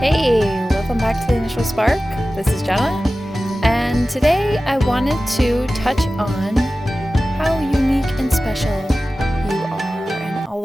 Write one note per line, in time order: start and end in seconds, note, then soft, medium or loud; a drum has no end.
0.00 0.48 E1 loud
0.00 2.13 E2 medium
0.00 0.11 E3 soft
0.00 2.13 E3 medium
0.00 0.12 G3 soft
0.00 2.12 G3 medium
0.00 0.12 B3 medium
0.00 2.12 B3 medium
0.00 2.13 E4 medium
0.00 0.11 G4 medium
0.00 2.13 B4 medium
0.00 2.14 E5 medium
0.00 0.13 G5 medium
0.11 0.41 E2 medium
0.11 0.41 B2 medium
0.11 0.39 E3 medium
0.11 0.40 E3 medium
0.11 0.41 G3 medium
0.11 0.41 B3 medium
0.11 0.42 G4 medium
0.11 0.40 A4 medium
0.11 0.40 A5 medium
0.11 kick loud
0.11 floor tom loud
0.11 tambourine soft
0.27 tambourine soft
0.40 0.71 E3 medium
0.40 0.68 F#3 medium
0.40 0.71 G3 medium
0.40 0.71 B3 medium
0.40 0.70 G4 medium
0.40 0.71 G4 medium
0.40 0.70 A5 loud
0.40 floor tom medium
0.40 tambourine medium
0.55 tambourine soft
0.70 1.15 E1 medium
0.70 1.00 E2 medium
0.70 1.00 B2 medium
0.70 0.98 E3 medium
0.70 0.99 E3 medium
0.70 0.99 G3 medium
0.70 1.00 B3 medium
0.70 1.01 G4 medium
0.70 0.99 A4 medium
0.70 0.98 G5 loud
0.70 kick loud
0.70 snare loud
0.70 tambourine medium
0.85 tambourine soft
0.99 1.27 E3 medium
0.99 1.15 E3 medium
0.99 1.14 G3 medium
0.99 1.14 B3 medium
0.99 1.29 G4 medium
0.99 1.13 G4 medium
0.99 1.28 G5 medium
0.99 floor tom medium
0.99 tambourine medium
1.14 1.56 E3 soft
1.14 1.58 G3 soft
1.14 1.58 B3 soft
1.14 1.58 G4 medium
1.14 tambourine medium
1.29 1.51 E1 medium
1.29 1.84 B2 medium
1.29 1.58 F#4 loud
1.29 1.84 F#5 medium
1.29 kick loud
1.29 floor tom loud
1.44 tambourine soft
1.57 1.69 E1 medium
1.57 1.73 E3 medium
1.57 1.73 G3 medium
1.57 1.72 B3 medium
1.57 1.88 E4 medium
1.57 1.71 G4 medium
1.57 floor tom medium
1.57 tambourine medium
1.72 1.87 E3 soft
1.72 1.87 G3 soft
1.72 1.87 B3 soft
1.72 1.87 G4 soft
1.72 tambourine soft
1.87 2.32 F#1 medium
1.87 2.17 E2 medium
1.87 2.17 B2 medium
1.87 2.43 E3 medium
1.87 2.15 E3 medium
1.87 2.17 G3 medium
1.87 2.17 B3 loud
1.87 2.17 G4 medium
1.87 2.47 G5 loud
1.87 kick loud
1.87 snare loud
1.87 tambourine loud
2.16 2.31 E3 medium
2.16 2.31 G3 medium
2.16 2.30 B3 medium
2.16 2.30 G4 medium
2.16 2.46 A4 medium
2.16 floor tom medium
2.16 tambourine soft
2.31 2.45 E3 soft
2.31 2.44 G3 soft
2.31 2.46 B3 medium
2.31 2.46 G4 medium
2.31 tambourine soft
2.45 4.77 G1 medium
2.45 2.91 G1 loud
2.45 4.77 G2 medium
2.45 2.74 D3 medium
2.45 4.76 G3 medium
2.45 2.74 G3 medium
2.45 4.76 A3 medium
2.45 2.75 A3 medium
2.45 4.77 D4 medium
2.45 2.76 D4 medium
2.45 2.76 G4 medium
2.45 2.76 A4 medium
2.45 4.77 A4 medium
2.45 4.78 D5 medium
2.45 2.77 A5 loud
2.45 kick loud
2.45 floor tom loud
2.45 tambourine soft
2.76 3.03 G3 medium
2.76 3.31 G3 medium
2.76 3.04 A3 medium
2.76 3.04 D4 medium
2.76 3.05 G4 medium
2.76 3.34 B5 loud
2.76 floor tom medium
2.76 tambourine medium
2.90 tambourine soft
3.04 3.49 G1 medium
3.04 3.33 G3 medium
3.04 3.34 A3 medium
3.04 3.34 D4 medium
3.04 3.35 G4 medium
3.04 3.34 A4 medium
3.04 kick loud
3.04 snare loud
3.04 tambourine loud
3.34 3.49 G3 medium
3.34 3.62 G3 medium
3.34 3.50 A3 medium
3.34 3.49 D4 medium
3.34 3.63 F#4 medium
3.34 3.48 G4 medium
3.34 3.64 B5 medium
3.34 floor tom medium
3.34 tambourine medium
3.49 3.94 A3 soft
3.49 3.94 D4 soft
3.49 3.93 G4 medium
3.49 tambourine medium
3.63 3.86 G1 medium
3.63 4.19 D3 medium
3.63 3.92 E4 medium
3.63 4.19 A5 medium
3.63 kick loud
3.63 floor tom loud
3.63 tambourine soft
3.79 tambourine soft
3.93 4.04 G1 medium
3.93 4.08 G3 medium
3.93 4.09 A3 medium
3.93 4.22 D4 medium
3.93 4.08 D4 medium
3.93 4.07 G4 medium
3.93 floor tom medium
3.93 tambourine medium
4.08 4.23 A3 soft
4.08 4.23 D4 medium
4.08 4.22 G4 medium
4.08 tambourine soft
4.22 4.67 A1 medium
4.22 4.77 D3 medium
4.22 4.51 G3 medium
4.22 4.53 A3 medium
4.22 4.53 D4 loud
4.22 4.51 G4 medium
4.22 4.53 G4 loud
4.22 4.81 A5 loud
4.22 kick loud
4.22 snare loud
4.22 tambourine loud
4.37 tambourine soft
4.51 4.67 G3 medium
4.51 4.67 A3 medium
4.51 4.66 D4 medium
4.51 4.65 G4 medium
4.51 4.79 A4 medium
4.51 floor tom medium
4.51 tambourine soft
4.66 4.81 A3 soft
4.66 4.81 D4 soft
4.66 4.81 G4 medium
4.80 5.25 G1 medium
4.80 7.11 G1 medium
4.80 7.11 G2 medium
4.80 7.10 G3 medium
4.80 5.09 G3 medium
4.80 7.11 A3 medium
4.80 5.09 A3 medium
4.80 7.11 D4 medium
4.80 5.10 D4 medium
4.80 5.11 G4 medium
4.80 5.09 A4 medium
4.80 7.12 A4 medium
4.80 7.12 D5 medium
4.80 5.10 B5 loud
4.80 kick loud
4.80 floor tom loud
4.80 tambourine soft
5.10 5.38 G3 medium
5.10 5.39 A3 medium
5.10 5.65 A3 medium
5.10 5.39 D4 medium
5.10 5.39 G4 medium
5.10 5.40 G4 medium
5.10 5.67 C6 loud
5.10 floor tom loud
5.10 tambourine medium
5.26 tambourine soft
5.39 5.83 G1 medium
5.39 5.67 G3 medium
5.39 5.68 A3 medium
5.39 5.69 D4 medium
5.39 5.69 G4 medium
5.39 5.68 A4 medium
5.39 kick loud
5.39 snare loud
5.39 tambourine loud
5.68 5.83 G3 medium
5.68 5.83 A3 medium
5.68 5.97 A3 medium
5.68 5.83 D4 medium
5.68 5.98 F#4 medium
5.68 5.82 G4 medium
5.68 5.98 C6 loud
5.68 floor tom medium
5.68 tambourine medium
5.83 6.27 A3 soft
5.83 6.28 D4 soft
5.83 6.27 G4 medium
5.83 tambourine medium
5.98 6.20 G1 loud
5.98 6.53 G3 loud
5.98 6.27 E4 medium
5.98 6.57 B5 loud
5.98 kick loud
5.98 floor tom loud
6.13 tambourine soft
6.27 6.39 G1 medium
6.27 6.42 G3 medium
6.27 6.42 A3 medium
6.27 6.56 D4 medium
6.27 6.42 D4 medium
6.27 6.41 G4 medium
6.27 floor tom loud
6.27 tambourine medium
6.42 6.55 A3 soft
6.42 6.56 D4 soft
6.42 6.57 G4 medium
6.42 tambourine soft
6.56 7.01 G1 loud
6.56 6.84 D3 medium
6.56 6.85 G3 medium
6.56 6.86 A3 medium
6.56 6.86 D4 loud
6.56 6.86 G4 loud
6.56 6.86 G4 medium
6.56 6.87 A5 medium
6.56 kick loud
6.56 snare loud
6.56 tambourine medium
6.71 tambourine soft
6.86 7.14 E3 medium
6.86 7.01 G3 medium
6.86 7.01 A3 medium
6.86 7.01 D4 medium
6.86 6.99 G4 medium
6.86 7.15 A4 medium
6.86 7.14 G5 loud
6.86 floor tom medium
6.86 tambourine soft
7.01 7.14 A3 soft
7.01 7.15 D4 medium
7.01 7.15 G4 medium
7.14 7.59 F#1 medium
7.14 9.16 F#1 medium
7.14 9.16 F#2 medium
7.14 9.15 F#3 medium
7.14 7.42 F#3 medium
7.14 7.43 F#3 medium
7.14 9.15 A3 medium
7.14 7.43 A3 medium
7.14 9.16 D4 medium
7.14 7.44 D4 medium
7.14 7.44 F#4 medium
7.14 7.44 A4 loud
7.14 9.16 A4 medium
7.14 9.17 D5 medium
7.14 7.45 A5 loud
7.14 kick loud
7.14 floor tom loud
7.14 tambourine soft
7.43 7.71 F#3 medium
7.43 7.73 F#3 medium
7.43 7.71 A3 medium
7.43 7.72 D4 medium
7.43 7.73 F#4 medium
7.43 7.73 G4 medium
7.43 7.74 A5 loud
7.43 floor tom medium
7.43 tambourine medium
7.59 tambourine soft
7.72 8.18 F#1 medium
7.72 8.01 D3 medium
7.72 8.01 F#3 medium
7.72 8.02 A3 medium
7.72 8.02 D4 medium
7.72 8.03 F#4 medium
7.72 8.03 A4 medium
7.72 8.03 G5 loud
7.72 kick loud
7.72 snare loud
7.72 tambourine medium
8.02 8.31 D3 medium
8.02 8.17 F#3 medium
8.02 8.17 A3 medium
8.02 8.17 D4 medium
8.02 8.16 F#4 medium
8.02 8.32 F#4 medium
8.02 8.32 F#5 medium
8.02 floor tom medium
8.02 tambourine medium
8.17 8.60 A3 soft
8.17 8.61 D4 medium
8.17 8.61 F#4 medium
8.17 tambourine medium
8.32 8.54 F#1 medium
8.32 8.87 D3 medium
8.32 8.61 E4 medium
8.32 8.91 F#5 loud
8.32 kick loud
8.32 floor tom loud
8.32 tambourine soft
8.46 tambourine soft
8.60 8.72 F#1 medium
8.60 8.76 F#3 medium
8.60 8.76 A3 medium
8.60 8.90 D4 medium
8.60 8.75 D4 medium
8.60 8.74 F#4 medium
8.60 floor tom medium
8.60 tambourine medium
8.75 8.89 A3 soft
8.75 8.90 D4 soft
8.75 8.90 F#4 medium
8.75 tambourine soft
8.89 9.12 F#1 loud
8.89 9.18 D3 medium
8.89 9.19 F#3 medium
8.89 9.20 A3 medium
8.89 9.20 D4 loud
8.89 9.19 F#4 medium
8.89 9.20 F#4 loud
8.89 9.20 G5 medium
8.89 kick loud
8.89 snare loud
8.89 tambourine loud
9.04 tambourine soft
9.17 9.41 E1 loud
9.17 10.46 E2 medium
9.17 10.46 E3 medium
9.17 9.34 E3 medium
9.17 9.47 E3 medium
9.17 10.46 G3 medium
9.17 9.34 G3 medium
9.17 10.46 B3 medium
9.17 9.33 B3 medium
9.17 10.46 E4 medium
9.17 9.48 G4 medium
9.17 10.46 B4 medium
9.17 10.46 E5 medium
9.17 9.50 G5 medium
9.17 floor tom medium
9.17 tambourine soft
9.22 9.33 G4 medium
9.34 9.48 E3 soft
9.34 9.48 G3 soft
9.34 9.48 B3 medium
9.34 9.48 G4 soft
9.48 9.78 E2 medium
9.48 9.78 B2 medium
9.48 9.76 E3 medium
9.48 9.77 E3 medium
9.48 9.77 G3 medium
9.48 9.77 B3 medium
9.48 9.78 G4 medium
9.48 9.77 A4 loud
9.48 9.78 A5 loud
9.77 10.05 E3 medium
9.77 10.06 F#3 medium
9.77 10.05 G3 medium
9.77 10.06 B3 medium
9.77 10.07 G4 medium
9.77 10.06 G4 medium
9.77 10.09 A5 loud
10.06 10.36 E2 medium
10.06 10.36 B2 medium
10.06 10.34 E3 medium
10.06 10.46 E3 medium
10.06 10.34 G3 medium
10.06 10.35 B3 medium
10.06 10.36 G4 loud
10.06 10.36 A4 medium
10.06 10.46 G5 loud
10.35 10.46 E3 medium
10.35 10.46 G3 medium
10.35 10.46 B3 medium
10.35 10.46 G4 medium